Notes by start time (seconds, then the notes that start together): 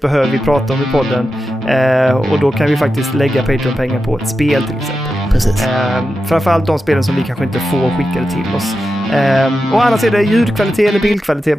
0.25 A2
0.41 A2
0.55 A2
0.71 C3
1.02 A2
1.17 A2
1.33 A2
1.48 A2
1.62 A2
2.08 A2
2.24 G2
2.38 muted overdriven electric guitar stroke
2.53 A2
2.67 D3
2.83 A2
2.97 C3
3.13 A2
3.28 A2
3.44 A2
3.59 C3
3.75 muted overdriven electric guitar stroke
3.90 A2
4.21 A2
4.49 A2
4.66 A2
4.80 D3
5.11 G2
5.26 G2
5.41 G2
5.57 A2
5.86 G2
6.02 G2
6.16 G2
6.32 G2
6.47 G2
6.92 G2
7.08 F2
7.24 muted overdriven electric guitar stroke
7.38 G2
7.53 F2
8.44 G2
8.60 A2
8.74 G2
9.04 A2
9.21 G2
9.36 C3
9.80 C3
9.96 A2
10.11 A2
10.27 E3
10.43 A2
10.58 D3
10.73 muted overdriven electric guitar stroke
10.88 G3
11.03 A3